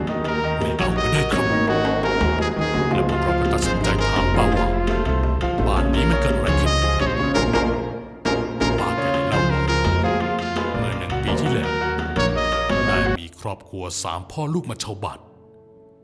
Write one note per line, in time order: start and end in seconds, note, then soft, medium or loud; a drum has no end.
0.00 0.73 D#2 medium
0.07 0.37 D#3 medium
0.07 0.38 D#4 medium
0.07 0.38 D#5 medium
0.07 high bongo soft
0.07 high conga medium
0.07 high timbale medium
0.24 0.60 A#4 medium
0.24 high bongo medium
0.24 high conga soft
0.24 high timbale medium
0.42 0.73 D#3 medium
0.42 0.73 D#4 medium
0.42 0.73 D#5 medium
0.42 high bongo soft
0.42 high conga soft
0.60 high bongo medium
0.60 high conga medium
0.60 high timbale medium
0.79 1.29 A#1 loud
0.79 1.08 F#3 medium
0.79 1.08 F#4 medium
0.79 1.08 A#4 medium
0.79 0.87 C#5 medium
0.79 high conga soft
0.79 low conga medium
0.79 high timbale loud
0.96 1.30 D#5 loud
0.96 high bongo medium
0.96 high conga soft
1.13 1.43 F#3 medium
1.13 1.44 F#4 medium
1.13 1.44 A#4 medium
1.13 high bongo soft
1.13 high conga soft
1.13 high timbale medium
1.32 2.15 G#1 medium
1.32 1.65 C#5 medium
1.32 high bongo medium
1.32 low bongo medium
1.32 high conga medium
1.32 high timbale medium
1.32 low timbale medium
1.49 1.65 D#3 medium
1.49 1.65 D#4 medium
1.49 1.65 D#5 medium
1.49 high bongo soft
1.49 high conga medium
1.67 1.97 D#3 medium
1.67 1.98 D#4 medium
1.67 2.01 F#4 loud
1.67 1.98 D#5 medium
1.67 high bongo medium
1.67 high conga soft
1.67 high timbale medium
1.85 high bongo soft
1.85 high conga soft
1.85 high timbale medium
2.03 2.18 F#3 medium
2.03 2.18 F#4 medium
2.03 2.19 G#4 medium
2.03 2.37 A#4 loud
2.03 high bongo medium
2.03 high conga medium
2.03 high timbale medium
2.21 2.54 D#2 medium
2.21 2.50 F#3 medium
2.21 2.50 F#4 medium
2.21 2.51 G#4 medium
2.21 high conga soft
2.21 low timbale medium
2.39 2.49 G#4 medium
2.39 high bongo medium
2.39 high conga soft
2.39 low timbale medium
2.56 2.73 D#2 medium
2.56 2.71 D#3 medium
2.56 2.71 D#4 medium
2.56 2.71 D#5 medium
2.56 high bongo soft
2.56 high conga soft
2.60 2.92 G#4 loud
2.74 3.58 C#2 medium
2.74 2.89 F#3 medium
2.74 2.89 F#4 medium
2.74 2.89 G#4 medium
2.74 high bongo medium
2.74 low bongo medium
2.74 high conga medium
2.74 low timbale medium
2.91 3.21 F3 medium
2.91 3.21 F4 medium
2.91 3.21 F5 medium
2.91 high bongo soft
2.91 high conga medium
2.91 low timbale medium
3.09 3.60 F4 medium
3.09 high bongo medium
3.09 high conga soft
3.09 high timbale medium
3.27 3.57 F3 medium
3.27 3.57 F4 medium
3.27 3.57 F5 medium
3.27 high bongo soft
3.27 high conga soft
3.45 high bongo medium
3.45 high conga medium
3.45 high timbale medium
3.62 4.13 G#1 loud
3.62 3.93 G#3 medium
3.62 3.93 G#4 medium
3.62 3.93 C5 medium
3.62 3.73 C5 medium
3.62 high conga soft
3.62 low conga medium
3.62 high timbale loud
3.81 3.91 A#4 medium
3.81 high bongo medium
3.81 high conga soft
3.81 low conga medium
3.98 4.28 G#3 medium
3.98 4.28 G#4 medium
3.98 4.38 A#4 medium
3.98 4.28 C5 medium
3.98 high bongo soft
3.98 high conga soft
3.98 high timbale medium
4.16 5.00 F1 medium
4.16 high bongo medium
4.16 low bongo medium
4.16 high conga medium
4.16 high timbale medium
4.16 low timbale medium
4.34 4.49 F3 medium
4.34 4.49 F4 medium
4.34 4.53 G#4 medium
4.34 4.49 F5 medium
4.34 high bongo soft
4.34 high conga medium
4.52 4.81 F3 medium
4.52 4.81 F4 medium
4.52 4.82 F5 medium
4.52 high bongo medium
4.52 high conga soft
4.52 high timbale medium
4.56 4.63 F4 medium
4.70 5.21 F4 medium
4.70 high bongo soft
4.70 high conga soft
4.87 5.03 A3 medium
4.87 5.03 A4 medium
4.87 5.03 C5 medium
4.87 high bongo medium
4.87 high conga medium
4.87 high timbale medium
5.05 5.39 C2 loud
5.05 5.35 A3 medium
5.05 5.35 A4 medium
5.05 5.35 C5 medium
5.05 high conga soft
5.05 high timbale medium
5.23 high bongo medium
5.23 high conga soft
5.41 5.58 C2 medium
5.41 5.56 F3 medium
5.41 5.56 F4 medium
5.41 5.56 F5 medium
5.41 high bongo soft
5.41 high conga soft
5.41 high timbale medium
5.58 6.42 A#1 medium
5.58 5.74 A3 medium
5.58 5.74 A4 medium
5.58 5.74 C5 medium
5.58 high bongo medium
5.58 low bongo medium
5.58 high conga medium
5.76 6.06 C#3 medium
5.76 6.06 C#4 medium
5.76 6.06 C#5 medium
5.76 high bongo soft
5.76 high conga medium
5.76 high timbale medium
5.93 6.29 A#4 medium
5.93 high bongo medium
5.93 high conga soft
5.93 high timbale medium
6.11 6.42 C#3 medium
6.11 6.42 C#4 medium
6.11 6.42 C#5 medium
6.11 high bongo soft
6.11 high conga soft
6.29 high bongo medium
6.29 high conga medium
6.29 high timbale medium
6.47 6.97 C#2 loud
6.47 6.77 F3 medium
6.47 6.78 F4 medium
6.47 6.78 G#4 medium
6.47 6.64 C#5 medium
6.47 high conga soft
6.47 low conga medium
6.47 high timbale loud
6.65 6.99 D#5 loud
6.65 high bongo medium
6.65 high conga soft
6.82 7.12 F3 medium
6.82 7.12 F4 medium
6.82 7.13 G#4 medium
6.82 high bongo soft
6.82 high conga soft
6.82 high timbale medium
6.99 7.34 A#1 medium
6.99 7.08 C#5 loud
6.99 high bongo medium
6.99 low bongo medium
6.99 high conga medium
6.99 high timbale medium
7.07 7.16 C5 medium
7.15 7.34 C#5 loud
7.15 high conga medium
7.19 7.34 C#3 medium
7.19 7.34 C#4 medium
7.19 7.34 C#5 medium
7.19 high bongo soft
7.34 7.50 A#1 loud
7.34 7.48 F4 medium
7.34 7.48 G#4 medium
7.34 7.44 A#4 loud
7.34 7.48 A#4 medium
7.34 low bongo loud
7.34 high conga medium
7.34 high timbale medium
7.53 7.68 A#1 loud
7.53 7.66 F4 loud
7.53 7.66 G#4 medium
7.53 7.62 A#4 loud
7.53 7.66 A#4 medium
7.53 low bongo loud
7.53 high conga medium
7.53 high timbale loud
8.25 8.39 A#1 medium
8.25 8.37 F4 medium
8.25 8.37 G#4 medium
8.25 8.34 A#4 medium
8.25 8.37 A#4 medium
8.25 low bongo medium
8.25 high conga loud
8.25 high timbale loud
8.60 8.74 A#1 medium
8.60 8.73 F4 medium
8.60 8.73 G#4 medium
8.60 8.69 A#4 medium
8.60 8.72 A#4 medium
8.60 low bongo medium
8.60 high conga loud
8.60 high timbale medium
8.78 9.28 F4 medium
8.78 high conga soft
8.78 high timbale medium
8.97 9.26 C#3 medium
8.97 9.26 C#4 medium
8.97 9.27 C#5 medium
8.97 high conga soft
9.14 high conga medium
9.14 high timbale medium
9.14 low timbale medium
9.32 9.81 C#2 loud
9.32 9.61 F3 medium
9.32 9.62 F4 medium
9.32 9.62 G#4 medium
9.32 9.52 C5 medium
9.32 high conga soft
9.32 low conga medium
9.32 high timbale medium
9.50 9.68 A#4 loud
9.50 high conga soft
9.68 9.97 F3 medium
9.68 9.97 F4 medium
9.68 9.98 G#4 medium
9.68 10.01 A#4 loud
9.68 high conga soft
9.68 high timbale medium
9.85 10.68 F2 medium
9.85 high conga medium
9.85 high timbale medium
9.85 low timbale medium
10.02 10.18 F3 medium
10.02 10.18 F4 medium
10.02 10.22 G#4 medium
10.02 10.18 F5 medium
10.02 high conga medium
10.20 10.50 F3 medium
10.20 10.39 F4 medium
10.20 10.50 F4 medium
10.20 10.50 F5 medium
10.20 high conga soft
10.20 high timbale medium
10.39 10.89 F4 medium
10.39 high conga soft
10.39 high timbale medium
10.56 10.71 G#3 medium
10.56 10.71 G#4 medium
10.56 10.72 B4 medium
10.56 high conga medium
10.56 high timbale loud
10.56 low timbale medium
10.74 11.07 A#1 medium
10.74 11.04 A#3 medium
10.74 11.04 A#4 medium
10.74 11.04 D5 medium
10.74 high conga soft
10.92 high conga soft
10.92 high timbale medium
11.09 11.26 C#2 medium
11.09 11.25 F#3 medium
11.09 11.25 F#4 medium
11.09 11.25 F#5 medium
11.09 high conga soft
11.09 high timbale medium
11.27 12.10 D#2 medium
11.27 11.42 A#3 medium
11.27 11.42 A#4 medium
11.27 11.42 D5 medium
11.27 high conga medium
11.27 low timbale medium
11.45 11.74 F#3 medium
11.45 11.75 F#4 medium
11.45 11.75 F#5 medium
11.45 high conga soft
11.45 high timbale medium
11.63 11.97 A#4 loud
11.63 high conga soft
11.63 high timbale medium
11.81 12.10 F#3 medium
11.81 12.10 F#4 medium
11.81 12.10 F#5 medium
11.81 high conga soft
11.98 high conga medium
11.98 high timbale medium
11.98 low timbale medium
12.16 12.66 A#1 loud
12.16 12.45 A#3 medium
12.16 12.45 A#4 medium
12.16 12.46 C#5 medium
12.16 12.26 C#5 loud
12.16 high conga soft
12.16 low conga medium
12.16 high timbale medium
12.34 12.68 D#5 loud
12.34 high conga soft
12.52 12.81 A#3 medium
12.52 12.81 A#4 medium
12.52 12.81 C#5 medium
12.52 high conga soft
12.52 high timbale medium
12.69 13.16 G#1 medium
12.69 13.08 C#5 medium
12.69 high conga medium
12.69 high timbale medium
12.69 low timbale medium
12.87 13.02 F#3 medium
12.87 13.02 F#4 medium
12.87 13.02 F#5 medium
12.87 high conga medium
13.05 13.16 F#3 medium
13.05 13.16 F#4 medium
13.05 13.16 F#5 medium
13.05 high conga soft
13.05 high timbale medium